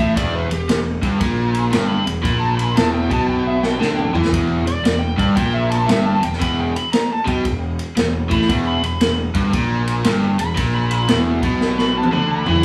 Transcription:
Already playing: A2
0.00 A1 E5
0.15 E1 E2 D5, kick, ride
0.35 B4
0.50 E1 E2 G4, ride
0.69 E1 E2, snare, ride
1.02 G1 G2, kick, ride
1.20 A#1 A#2, kick, ride
1.54 ride
1.72 G1 G2, snare, ride
1.89 B5
2.07 E1 E2, ride
2.23 A#1 A#2 B5, kick, ride
2.40 A5
2.57 B5, ride
2.76 E1 E2 A5, snare, ride
2.94 G5
3.10 B1 B2 A5, kick, ride
3.28 G5, kick
3.47 E5
3.63 G5, snare
3.80 D2 D3, snare
3.99 mid tom
4.14 E2 E3, floor tom
4.24 snare
4.32 E1 E2, kick, ride
4.66 E1 E2 D5, ride
4.83 E1 E2, snare, ride
4.99 G5
5.17 G1 G2 D5, kick, ride
5.35 A#1 A#2 G5, kick, ride
5.54 E5
5.70 A5, ride
5.86 G1 G2 E5, snare, ride
6.06 A5
6.22 E1 E2 G5, ride
6.33 snare
6.40 E1 E2 B5, kick, ride
6.60 G5
6.76 B5, ride
6.93 A#5, snare, ride
7.13 A5
7.26 B1 B2 G5, kick, ride
7.45 E1 E2, kick, ride
7.79 ride
7.96 E1 E2, snare, ride
8.30 A1 A2 B5, kick, ride
8.41 snare
8.49 E1 E2, kick, ride
8.67 B5
8.82 E1 E2, ride
8.86 B5
9.01 E1 E2, snare, ride
9.34 G1 G2, kick, ride
9.53 A#1 A#2, kick, ride
9.87 ride
10.04 G1 G2, snare, ride
10.39 E1 E2 B5, ride
10.56 A#1 A#2, kick, ride
10.75 B5
10.91 B5, ride
11.08 E1 E2, snare, ride
11.43 B1 B2, kick, ride
11.61 snare
11.78 B5, snare
11.98 A5
12.03 high tom
12.12 D2 D3 B5, mid tom
12.31 B5
12.46 E2 E3, floor tom
12.55 floor tom

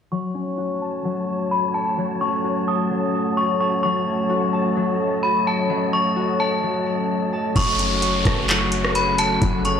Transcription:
0.11 F#3 A3 C#4 F#4 A4 C#5 A5 C#6
0.34 C#4
0.57 F#4
0.81 A5
1.04 F#3
1.51 B5
1.74 A5
1.97 F#3
2.21 C#4 C#6
2.44 F#4
2.67 A5 D#6
2.91 F#3
3.37 C#6
3.60 A5 C#6
3.83 F#3 D#5 C#6
4.07 C#4
4.30 F#4
4.53 A5
4.76 F#3
5.23 B5
5.47 A5
5.70 F#3
5.93 C#4 C#6
6.16 F#4
6.39 A5
6.63 F#3
7.33 A5
7.55 F#1 C#3 F#3 A3 C#4 F#4 A4 F#5 C#6, kick, closed hi-hat, downlifter
7.78 C#4, closed hi-hat
8.02 F#4, closed hi-hat
8.25 F#1 A5, kick, cross-stick, closed hi-hat
8.48 F#3, clap, closed hi-hat
8.72 closed hi-hat
8.85 cross-stick
8.95 B5, closed hi-hat
9.18 A5, closed hi-hat
9.41 F#1 F#3, kick, closed hi-hat
9.65 C#4 C#6, closed hi-hat

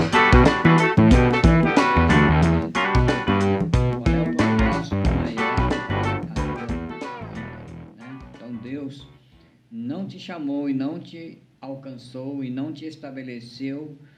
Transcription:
0.00 snare
0.13 G3 A3 D4 F#4 A4 B4, closed hi-hat, high conga
0.32 B2 G3 B3 F#4 B4, kick, snare
0.45 G3 D4 F#4 B4, muted picked electric bass stroke, snare, closed hi-hat, muted conga
0.65 E3 G3 B3 D4 F#4 B4, high conga
0.78 A3 F#4 A4, closed hi-hat
0.97 A2, low conga
1.11 B2 D3 G3 B3 G4, kick, closed hi-hat
1.31 A3 F#4 A4, snare, muted conga
1.44 E3, kick, closed hi-hat, high conga
1.63 D3 G3 B3 G4, high conga
1.76 G3 B3 F#4 B4, snare, closed hi-hat, muted conga
1.96 E2, muted conga
2.09 D2 G3 D4 F#4 B4, closed hi-hat, low conga
2.29 D#2
2.42 E2, closed hi-hat, muted conga, low conga
2.62 muted conga
2.75 G3 D4 F#4 B4, closed hi-hat, high conga
2.95 B2, kick, snare
3.07 G3 D4 F#4 B4, muted picked electric bass stroke, snare, closed hi-hat, muted conga
3.27 G2 G3 D4 F#4 B4, high conga
3.40 closed hi-hat
3.60 low conga
3.73 B2, kick, closed hi-hat, muted conga
3.93 muted conga
4.06 E3, kick, snare, closed hi-hat, high conga
4.26 high conga
4.39 A2 G3 D4 F#4 B4, snare, closed hi-hat, muted conga
4.59 G3 D4 F#4 B4, kick, muted conga
4.72 snare, closed hi-hat, low conga
4.92 G2
5.05 E1, kick, closed hi-hat, low conga
5.25 snare, muted conga
5.37 G3 A3 D4 F#4 A4 B4, closed hi-hat, high conga
5.57 B1 G3 B3 F#4 B4, kick, snare
5.70 G3 D4 F#4 B4, muted picked electric bass stroke, snare, closed hi-hat, muted conga
5.89 G1 G3 B3 D4 F#4 B4, high conga
6.03 A3 F#4 A4, closed hi-hat
6.23 low conga
6.36 D2 G3 B3 F#4 B4, kick, closed hi-hat, muted conga
6.56 D3 G3 B3 G4, snare, muted conga
6.69 E2, kick, closed hi-hat, high conga
6.89 A3 F#4 A4, high conga
7.01 G3 B3 F#4 B4, snare, closed hi-hat, muted conga
7.21 A1, muted conga
7.34 E1 G3 D4 F#4 B4, closed hi-hat, low conga
7.54 D#1
7.67 E1, closed hi-hat, low conga
7.88 muted conga
8.00 G3 D4 F#4 B4, closed hi-hat, high conga
8.21 B1, kick, snare
8.33 G3 D4 F#4 B4, muted picked electric bass stroke, snare, closed hi-hat, muted conga
8.53 G1 G3 D4 F#4 B4, high conga
8.66 closed hi-hat
8.86 low conga
8.99 D2, kick, closed hi-hat, muted conga
9.20 muted conga
9.32 E2, kick, snare, closed hi-hat, high conga
9.53 high conga
9.85 A1, snare, muted conga
9.98 E1, snare, low conga
10.19 D#1, snare

